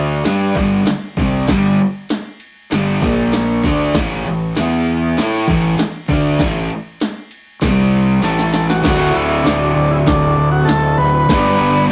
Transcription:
0.00 0.21 D2 medium
0.00 0.25 D3 medium
0.00 0.24 A3 medium
0.00 0.24 D4 medium
0.24 0.54 G2 medium
0.24 0.55 G3 medium
0.24 0.55 D4 medium
0.24 0.56 G4 medium
0.24 snare loud
0.24 ride medium
0.55 0.84 G1 medium
0.55 0.86 G2 loud
0.55 0.86 D3 medium
0.55 0.87 G3 loud
0.55 kick loud
0.55 ride medium
0.86 muted fingered electric bass stroke soft
0.86 muted overdriven electric guitar stroke medium
0.86 snare loud
0.86 ride loud
1.17 1.46 C2 medium
1.17 1.47 C3 medium
1.17 1.48 G3 medium
1.17 1.49 C4 loud
1.17 kick loud
1.17 ride medium
1.47 1.77 G1 medium
1.47 1.78 G2 medium
1.47 1.79 D3 medium
1.47 1.79 G3 loud
1.47 kick loud
1.47 snare loud
1.47 ride loud
1.78 ride medium
2.09 snare loud
2.09 ride medium
2.40 ride medium
2.71 3.00 G1 medium
2.71 3.01 G2 medium
2.71 3.02 D3 medium
2.71 3.02 G3 loud
2.71 snare loud
2.71 ride loud
3.02 3.60 A#1 medium
3.02 3.63 A#2 medium
3.02 3.63 F3 medium
3.02 3.64 A#3 loud
3.02 kick loud
3.02 ride medium
3.32 snare loud
3.32 ride loud
3.63 3.92 D2 medium
3.63 3.93 D3 medium
3.63 3.94 A3 medium
3.63 3.94 D4 loud
3.63 kick loud
3.63 ride medium
3.94 4.23 A1 loud
3.94 4.25 A2 loud
3.94 4.25 E3 loud
3.94 4.26 A3 loud
3.94 kick loud
3.94 snare loud
3.94 ride loud
4.25 4.54 A1 medium
4.25 4.50 A2 medium
4.25 4.51 E3 medium
4.25 ride medium
4.55 5.14 E2 medium
4.55 5.17 E3 medium
4.55 5.17 B3 medium
4.55 5.18 E4 loud
4.55 snare loud
4.55 ride medium
4.86 ride medium
5.17 5.46 A2 medium
5.17 5.48 A3 medium
5.17 5.48 E4 loud
5.17 5.48 A4 loud
5.17 snare loud
5.17 ride medium
5.47 5.76 A1 medium
5.47 5.78 A2 medium
5.47 5.78 E3 loud
5.47 5.79 A3 loud
5.47 kick loud
5.47 ride medium
5.78 muted fingered electric bass stroke soft
5.78 muted overdriven electric guitar stroke medium
5.78 snare loud
5.78 ride loud
6.08 6.37 D2 medium
6.08 6.39 D3 medium
6.08 6.40 A3 loud
6.08 6.40 D4 medium
6.08 kick loud
6.08 ride medium
6.39 6.68 A1 medium
6.39 6.69 A2 loud
6.39 6.70 E3 medium
6.39 6.70 A3 loud
6.39 kick loud
6.39 snare loud
6.39 ride loud
6.70 ride medium
7.00 snare loud
7.00 ride medium
7.31 ride medium
7.61 8.19 C2 medium
7.61 8.21 C3 medium
7.61 8.22 G3 medium
7.61 8.23 C4 loud
7.61 kick loud
7.61 snare loud
7.61 ride loud
7.92 ride medium
8.22 8.80 A1 medium
8.22 8.82 A2 medium
8.22 8.83 E3 medium
8.22 8.84 A3 medium
8.22 8.52 A4 medium
8.22 snare medium
8.22 ride loud
8.39 snare medium
8.53 8.68 A4 medium
8.53 snare medium
8.53 ride medium
8.70 9.17 F#4 medium
8.70 snare medium
8.83 9.13 D1 medium
8.83 11.26 D2 medium
8.83 11.27 A2 medium
8.83 11.27 D3 loud
8.83 11.28 A3 loud
8.83 kick loud
8.83 snare loud
8.83 open hi-hat medium
8.83 crash loud
8.87 11.29 F#4 medium
9.14 9.44 D1 medium
9.14 9.46 E4 medium
9.43 9.75 D1 medium
9.43 9.73 D4 medium
9.43 snare loud
9.43 open hi-hat medium
9.75 10.05 D1 loud
9.75 9.91 D4 medium
9.91 9.98 E4 medium
10.06 10.36 D1 medium
10.06 10.49 D4 loud
10.06 kick loud
10.06 snare loud
10.06 open hi-hat medium
10.38 10.66 D1 medium
10.51 10.68 F#4 loud
10.65 10.97 D1 loud
10.65 10.98 A4 loud
10.65 snare loud
10.65 open hi-hat medium
10.98 11.28 D1 medium
10.98 11.86 B4 loud
11.29 11.58 G1 loud
11.29 11.92 G2 medium
11.29 11.92 D3 loud
11.29 11.92 G3 loud
11.29 11.92 B3 medium
11.29 11.92 D4 loud
11.29 kick loud
11.29 snare loud
11.29 open hi-hat medium
11.33 11.92 G4 loud
11.61 11.89 G1 medium

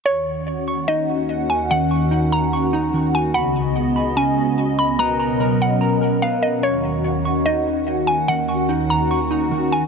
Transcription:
0.05 3.31 D#2 medium
0.05 3.31 D#3 medium
0.05 3.31 C#4 medium
0.05 4.95 F#4 medium
0.05 0.84 C#5 medium
0.05 3.31 F#5 medium
0.05 0.66 C#6 medium
0.68 1.90 C#6 medium
0.88 2.10 D#4 medium
0.88 1.46 D#5 medium
1.50 1.69 G#5 medium
1.71 2.92 D#3 medium
1.71 2.29 F#5 loud
1.91 2.52 C#6 medium
2.11 2.72 D#4 medium
2.32 3.10 A#5 medium
2.53 3.34 C#6 medium
2.73 3.35 D#4 medium
2.94 3.35 D#3 medium
3.15 3.34 G#5 medium
3.34 4.97 C#2 medium
3.34 4.97 C#3 medium
3.34 4.97 B3 medium
3.34 6.60 D#5 medium
3.34 4.13 F#5 medium
3.34 3.95 B5 loud
3.96 4.99 B5 medium
4.17 4.99 C#4 medium
4.17 4.75 G#5 medium
4.79 4.98 B5 medium
4.99 6.62 B2 medium
4.99 6.62 F#3 medium
4.99 6.21 B3 medium
4.99 9.88 C#4 medium
4.99 6.62 A#4 medium
4.99 5.57 A#5 loud
5.20 5.80 A#5 medium
5.40 6.00 A#4 medium
5.62 6.19 F#5 medium
5.81 6.63 A#5 loud
6.01 6.63 A#4 medium
6.22 6.63 B3 medium
6.22 6.42 F5 medium
6.43 6.62 D#5 medium
6.63 9.88 D#2 medium
6.63 9.88 D#3 medium
6.63 9.88 F#4 medium
6.63 7.42 C#5 medium
6.63 9.88 F#5 medium
6.63 7.24 C#6 medium
7.25 8.47 C#6 medium
7.46 8.68 D#4 medium
7.46 8.04 D#5 medium
8.07 8.27 G#5 medium
8.28 9.50 D#3 medium
8.28 8.86 F#5 loud
8.49 9.10 C#6 medium
8.69 9.29 D#4 medium
8.90 9.68 A#5 medium
9.11 9.88 C#6 medium
9.31 9.88 D#4 medium
9.51 9.88 D#3 medium
9.72 9.88 G#5 medium

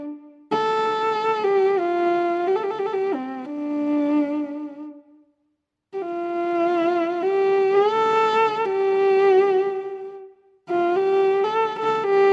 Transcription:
0.51 1.45 A4 medium
1.44 1.81 G4 medium
1.79 2.49 F4 medium
2.47 2.57 G4 medium
2.56 2.65 A4 medium
2.63 2.72 G4 medium
2.71 2.80 A4 medium
2.78 2.88 G4 medium
2.86 2.95 A4 medium
2.93 3.16 G4 medium
3.14 3.47 C4 medium
3.45 4.82 D4 medium
5.93 6.03 G4 soft
6.02 7.24 F4 medium
7.22 7.76 G4 medium
7.75 8.67 A4 medium
8.65 10.13 G4 medium
10.69 10.98 F4 medium
10.96 11.45 G4 medium
11.44 11.77 A4 medium
11.79 11.95 A4 medium
11.95 12.05 A4 medium
12.03 12.32 G4 loud

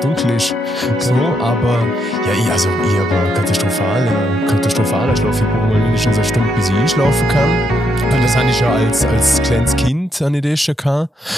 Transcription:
0.00 0.10 F#3 medium
0.00 1.13 F#3 soft
0.00 0.10 B3 medium
0.00 0.47 B3 medium
0.00 0.10 C#4 medium
0.00 1.13 C#4 soft
0.00 1.13 B4 soft
0.00 3.07 F#5 soft
0.00 3.08 B5 soft
0.16 0.43 F#3 medium
0.16 0.43 B3 medium
0.16 0.43 C#4 medium
0.49 0.75 F#3 medium
0.49 0.75 B3 soft
0.49 0.76 C#4 medium
0.82 1.08 F#3 medium
0.82 1.08 B3 medium
0.82 1.76 B3 medium
0.82 1.08 C#4 medium
1.15 1.41 F#3 medium
1.15 1.41 G#3 medium
1.15 1.41 B3 medium
1.15 3.10 D#4 soft
1.15 3.10 G#4 soft
1.47 1.74 F#3 medium
1.47 1.74 G#3 medium
1.47 1.74 B3 medium
1.75 1.82 F4 medium
1.80 2.07 F#3 medium
1.80 2.07 G#3 medium
1.80 2.07 B3 medium
1.80 2.13 D#4 medium
2.13 2.39 F#3 medium
2.13 2.39 G#3 medium
2.13 2.39 B3 medium
2.13 2.44 F#4 medium
2.45 2.72 F#3 medium
2.45 2.72 G#3 medium
2.45 2.72 B3 medium
2.45 3.13 F#4 medium
2.79 3.05 F#3 medium
2.79 3.05 G#3 medium
2.79 3.05 B3 medium
3.10 3.37 F3 medium
3.10 3.37 G#3 medium
3.10 3.37 C#4 medium
3.10 5.06 C#4 soft
3.10 3.45 F4 medium
3.10 5.07 G#4 soft
3.10 5.07 F5 soft
3.10 7.01 G#5 medium
3.43 3.70 F3 medium
3.43 3.70 G#3 medium
3.43 3.70 C#4 medium
3.43 4.10 D#4 medium
3.76 4.03 F3 medium
3.76 4.03 G#3 soft
3.76 4.03 C#4 medium
4.08 4.36 F3 medium
4.08 4.36 G#3 medium
4.08 4.74 C#4 medium
4.08 4.36 C#4 medium
4.42 4.68 F3 medium
4.42 4.68 G#3 medium
4.42 4.69 C#4 medium
4.75 5.01 F3 medium
4.75 5.01 G#3 medium
4.75 5.69 B3 medium
4.75 5.01 C#4 medium
5.08 5.69 G#1 medium
5.08 5.34 F#3 medium
5.08 5.34 G#3 medium
5.08 5.34 B3 medium
5.08 7.03 D#4 soft
5.08 7.02 B4 soft
5.08 9.89 F#5 soft
5.40 5.67 F#3 medium
5.40 5.67 G#3 medium
5.40 5.67 B3 medium
5.73 7.00 G#1 medium
5.73 6.00 F#3 medium
5.73 6.00 G#3 soft
5.73 6.00 B3 medium
5.73 6.41 D#4 medium
6.06 6.32 F#3 medium
6.06 6.32 G#3 medium
6.06 6.32 B3 medium
6.39 6.65 F#3 medium
6.39 6.65 G#3 medium
6.39 6.65 B3 medium
6.39 6.71 F#4 medium
6.72 6.98 F#3 medium
6.72 6.98 G#3 medium
6.72 6.98 B3 medium
6.72 7.06 F#4 medium
7.03 7.66 A#1 medium
7.03 7.30 F#3 medium
7.03 7.30 G#3 medium
7.03 7.30 A#3 medium
7.03 9.89 C#4 medium
7.03 7.71 G#4 loud
7.03 8.98 A#4 soft
7.03 8.98 G#5 medium
7.37 7.63 F#3 medium
7.37 7.63 G#3 medium
7.37 7.63 A#3 medium
7.69 8.97 A#1 medium
7.69 7.95 F#3 medium
7.69 7.96 G#3 medium
7.69 7.96 A#3 medium
7.69 8.04 F#4 medium
8.02 8.28 F#3 medium
8.02 8.28 G#3 medium
8.02 8.28 A#3 medium
8.02 8.69 G#4 loud
8.35 8.61 F#3 medium
8.35 8.61 G#3 medium
8.35 8.61 A#3 medium
8.68 8.94 F#3 medium
8.68 8.94 G#3 medium
8.68 8.94 A#3 medium
8.68 8.99 C#4 medium
9.00 9.62 C#2 medium
9.00 9.26 F#3 medium
9.00 9.27 A#3 medium
9.00 9.27 C#4 medium
9.00 9.61 D#4 medium
9.00 9.89 A#4 soft
9.00 9.89 A#5 medium
9.33 9.59 F#3 medium
9.33 9.59 A#3 medium
9.33 9.59 C#4 medium
9.66 9.89 C#2 medium
9.66 9.89 F#3 medium
9.66 9.89 A#3 medium
9.66 9.89 C#4 medium

